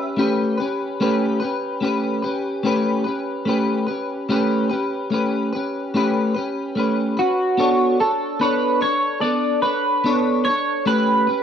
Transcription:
0.00 0.17 C#4 soft
0.00 0.18 G4 soft
0.00 0.18 B4 medium
0.00 0.55 E5 loud
0.17 0.58 A3 medium
0.17 0.59 C#4 medium
0.17 0.59 G4 medium
0.17 0.56 B4 medium
0.58 1.00 C#4 soft
0.58 1.00 G4 medium
0.58 0.99 B4 medium
1.00 1.41 A3 medium
1.00 1.41 C#4 medium
1.00 1.41 G4 medium
1.00 1.39 B4 loud
1.40 1.82 G4 medium
1.40 1.81 B4 medium
1.44 1.81 C#4 soft
1.81 2.22 A3 medium
1.81 2.23 C#4 medium
1.81 2.23 G4 medium
1.81 2.21 B4 medium
2.22 2.63 C#4 soft
2.22 2.64 G4 medium
2.22 2.64 B4 medium
2.63 3.05 A3 medium
2.63 3.06 C#4 medium
2.63 3.06 G4 medium
2.63 3.03 B4 loud
3.04 3.47 G4 medium
3.04 3.46 B4 medium
3.08 3.46 C#4 soft
3.45 3.87 A3 medium
3.45 3.88 C#4 medium
3.45 3.87 G4 medium
3.45 3.85 B4 medium
3.87 4.29 C#4 soft
3.87 4.29 G4 soft
3.87 4.28 B4 medium
4.29 4.70 A3 medium
4.29 4.70 C#4 medium
4.29 4.70 G4 medium
4.29 4.68 B4 loud
4.69 5.11 C#4 soft
4.69 5.11 G4 medium
4.69 5.11 B4 medium
5.10 5.52 A3 medium
5.10 5.52 C#4 medium
5.10 5.53 G4 medium
5.10 5.51 B4 medium
5.53 5.94 C#4 soft
5.53 5.95 G4 medium
5.53 5.93 B4 medium
5.94 6.35 A3 medium
5.94 6.35 C#4 medium
5.94 6.35 G4 medium
5.94 6.33 B4 medium
6.35 6.76 C#4 soft
6.35 6.76 G4 medium
6.35 6.75 B4 medium
6.75 7.16 A3 medium
6.75 7.17 C#4 medium
6.75 7.18 G4 medium
6.79 7.16 B4 medium
7.17 7.58 C#4 soft
7.17 7.96 F#4 medium
7.17 7.58 B4 medium
7.57 7.99 B3 medium
7.57 7.99 D4 medium
7.57 8.00 A4 medium
7.57 7.98 C#5 medium
8.00 8.40 D4 soft
8.00 8.38 A4 medium
8.00 8.40 A4 soft
8.00 8.40 C#5 soft
8.40 8.81 B3 medium
8.40 8.81 D4 medium
8.40 8.81 A4 medium
8.40 8.82 B4 medium
8.40 8.80 C#5 medium
8.81 9.22 D4 soft
8.81 9.23 A4 soft
8.81 9.22 C#5 medium
8.81 9.20 C#5 medium
9.21 9.63 B3 medium
9.21 9.63 D4 medium
9.21 9.64 A4 medium
9.21 9.62 D5 medium
9.62 10.04 D4 soft
9.62 10.05 A4 soft
9.62 10.41 B4 medium
9.62 10.04 C#5 soft
10.04 10.45 B3 medium
10.04 10.46 D4 medium
10.04 10.46 A4 medium
10.04 10.45 C#5 medium
10.45 10.87 A4 soft
10.45 10.87 C#5 medium
10.45 10.87 C#5 soft
10.50 10.86 D4 soft
10.86 11.27 A3 medium
10.86 11.28 C#4 medium
10.86 11.28 G4 medium
10.86 11.42 B4 medium
10.86 11.26 B4 medium
11.27 11.42 C#4 soft
11.27 11.42 G4 soft
11.27 11.42 B4 medium

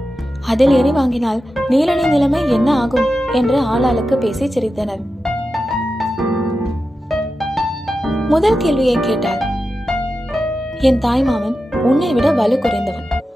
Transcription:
0.00 0.18 A#1 medium
0.00 0.61 A#4 medium
0.19 0.64 C#2 medium
0.65 1.10 D#2 medium
0.65 0.93 D#3 medium
0.65 0.93 G3 soft
0.65 0.94 C#4 medium
0.65 0.94 F4 medium
1.11 1.56 D2 medium
1.56 2.02 C#2 medium
1.56 1.63 C5 medium
1.88 2.05 D#5 medium
2.03 2.48 C2 medium
2.03 2.11 F5 medium
2.35 2.78 D5 medium
2.49 2.94 A#1 medium
2.49 2.78 D3 medium
2.49 2.78 A3 soft
2.49 2.78 C4 soft
2.49 2.78 F4 medium
2.95 3.41 A1 medium
2.95 3.28 C5 loud
3.28 3.33 A#4 medium
3.42 3.87 C2 medium
3.42 4.32 A4 medium
3.73 4.32 D3 medium
3.73 4.32 A#3 soft
3.73 4.32 C4 soft
3.73 4.32 F#4 medium
3.89 4.34 D2 medium
4.34 4.79 F#2 medium
4.80 5.25 G2 medium
5.25 5.72 A#2 medium
5.25 5.57 F5 medium
5.54 5.67 A5 medium
5.68 5.73 A5 medium
5.68 6.00 A#5 medium
5.73 6.18 A2 medium
6.00 6.45 A5 medium
6.18 6.64 G2 medium
6.18 6.65 F3 medium
6.18 6.65 A3 medium
6.18 6.65 A#3 medium
6.18 6.65 G4 medium
6.65 6.94 D#2 medium
6.96 muted upright bass stroke soft
7.11 7.56 D2 medium
7.11 7.18 D#5 medium
7.40 7.56 G5 medium
7.57 8.02 F2 medium
7.57 7.86 A5 medium
7.88 8.31 G5 medium
8.03 8.49 C2 medium
8.03 8.31 D#3 medium
8.03 8.31 A3 soft
8.03 8.31 D4 soft
8.03 8.31 G4 medium
8.49 8.94 F1 medium
8.49 8.77 F3 medium
8.49 8.77 A#3 medium
8.49 8.77 D4 soft
8.49 8.77 G4 medium
8.94 9.41 A1 medium
8.94 9.23 F3 medium
8.94 9.23 A#3 soft
8.94 9.23 D4 medium
8.94 9.23 G4 medium
8.94 9.23 D5 medium
9.25 9.41 F5 medium
9.41 9.87 G1 medium
9.41 9.85 G5 medium
9.87 10.33 F1 medium
9.87 10.27 F5 medium
10.29 10.34 D5 medium
10.34 10.79 A1 medium
10.34 11.24 D#5 medium
10.80 11.25 C2 medium
11.21 11.26 C#5 soft
11.26 11.71 D2 medium
11.26 11.99 D5 medium
11.72 12.18 F#2 medium
11.72 12.19 D3 soft
11.72 12.20 A#3 soft
11.72 12.20 C4 soft
11.72 12.20 F#4 medium
11.72 12.20 C5 medium
12.19 12.64 G2 medium
12.19 12.62 D5 medium
12.64 13.10 D#2 medium
12.64 13.08 F5 medium
13.11 13.22 D2 medium
13.11 13.18 F5 medium

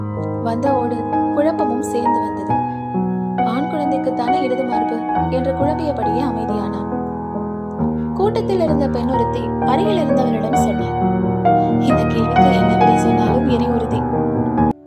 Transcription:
0.00 2.45 G#2 soft
0.00 0.68 B5 medium
0.17 2.00 D#3 soft
0.64 2.45 B3 soft
0.64 1.11 G#5 medium
1.12 2.02 D#4 soft
1.12 1.58 G#5 medium
1.58 2.47 G#4 soft
1.58 2.06 G#5 medium
2.03 2.48 D#4 soft
2.03 2.47 A#5 medium
2.49 5.12 B2 soft
2.49 3.42 G#5 medium
2.94 4.69 F#3 soft
3.38 5.12 B3 soft
3.38 4.26 F#5 medium
3.84 4.70 D#4 soft
4.28 5.14 F#4 soft
4.28 4.74 F#5 medium
4.72 5.15 D#4 soft
4.72 5.07 G#5 medium
5.09 5.16 G#5 soft
5.15 7.74 E2 soft
5.15 6.06 F#5 medium
5.61 7.31 B2 soft
6.02 7.74 E3 soft
6.02 9.56 G#5 medium
6.49 7.33 G#3 soft
6.92 7.76 B3 soft
7.35 7.77 G#3 soft
7.79 8.65 D#2 soft
8.23 8.66 A#2 soft
8.67 10.52 D#2 soft
9.13 10.52 A#2 soft
9.13 9.58 A#5 soft
9.62 10.53 D#3 soft
9.62 9.84 G5 soft
9.85 10.07 D#5 soft
10.09 10.54 G3 soft
10.09 10.52 C#5 soft
10.53 11.90 D#2 soft
10.53 11.48 F#5 medium
10.79 11.22 A#2 soft
11.01 12.36 F#3 soft
11.23 11.68 A#2 soft
11.45 12.81 D#3 soft
11.45 11.88 F5 medium
11.69 12.13 A#2 soft
11.90 13.22 D#2 soft
11.90 12.38 D#5 medium
12.14 12.58 A#2 soft
12.36 13.24 F#3 soft
12.36 12.83 F#5 medium
12.60 13.03 A#2 soft
12.81 13.25 D#3 soft
12.81 14.56 G#5 medium
13.05 13.26 A#2 soft
13.26 14.56 D#2 medium
13.48 13.90 B2 soft
13.70 14.71 B3 soft
13.92 14.34 B2 soft
14.13 14.71 D#3 medium
14.35 14.71 B2 soft
14.58 14.71 D#2 medium
14.58 14.71 G#5 medium

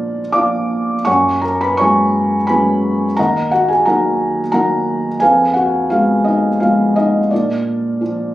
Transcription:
0.00 1.03 A#2 medium
0.00 0.21 F3 soft
0.00 0.21 A#3 soft
0.00 0.37 D4 medium
0.00 1.08 F4 medium
0.00 1.08 A#4 medium
0.00 0.33 D5 medium
0.33 0.93 F3 soft
0.33 1.02 D5 soft
0.33 1.02 F5 soft
0.33 1.08 D6 medium
0.37 0.93 A#3 soft
0.37 0.94 D4 soft
1.05 3.14 F#2 medium
1.05 1.40 C#5 medium
1.05 1.40 F#5 medium
1.05 1.41 G#5 medium
1.05 1.43 C#6 medium
1.42 1.60 A#4 medium
1.42 1.61 A#5 medium
1.61 1.79 B4 medium
1.61 1.77 B5 medium
1.77 2.36 F#3 soft
1.77 2.36 G#3 soft
1.77 2.45 C#5 medium
1.77 2.45 G#5 medium
1.77 2.44 C#6 medium
1.82 2.37 C#4 soft
2.47 3.05 F#3 soft
2.47 3.05 G#3 soft
2.47 3.14 B4 soft
2.47 3.13 G#5 soft
2.47 3.19 B5 medium
2.51 3.05 C#4 soft
3.17 5.18 D#2 medium
3.17 3.50 A#4 medium
3.17 3.50 D#5 medium
3.17 3.50 F#5 medium
3.17 3.52 A#5 medium
3.51 3.69 F#4 medium
3.51 3.67 F#5 medium
3.68 3.85 G#4 medium
3.68 3.84 G#5 medium
3.86 4.40 F#3 soft
3.86 4.41 A#3 soft
3.86 4.41 D#4 soft
3.86 4.50 A#4 medium
3.86 4.50 F#5 medium
3.86 4.50 A#5 medium
4.52 5.08 F#3 soft
4.52 5.08 A#3 soft
4.52 5.08 D#4 medium
4.52 5.18 A#4 soft
4.52 5.18 F#5 medium
4.52 5.17 A#5 medium
5.20 7.29 F2 medium
5.20 5.53 G#4 soft
5.20 5.53 B4 medium
5.20 5.54 F5 medium
5.20 5.53 G#5 medium
5.54 5.88 F#4 medium
5.54 5.87 F#5 medium
5.90 6.47 F3 soft
5.90 6.48 G#3 soft
5.90 6.48 B3 soft
5.90 6.24 F4 medium
5.90 6.26 F5 medium
6.24 6.59 D#4 medium
6.24 6.58 D#5 medium
6.60 7.18 F3 soft
6.60 7.18 G#3 soft
6.60 7.18 B3 soft
6.60 6.95 F4 medium
6.60 6.94 F5 medium
6.96 7.31 D#4 medium
6.96 7.33 D#5 medium
7.31 8.34 A#2 medium
7.31 8.00 D4 soft
7.31 8.34 F4 soft
7.31 8.34 A#4 soft
7.31 8.34 D5 medium
8.01 8.34 F3 soft
8.01 8.34 A#3 soft
8.01 8.34 D4 soft

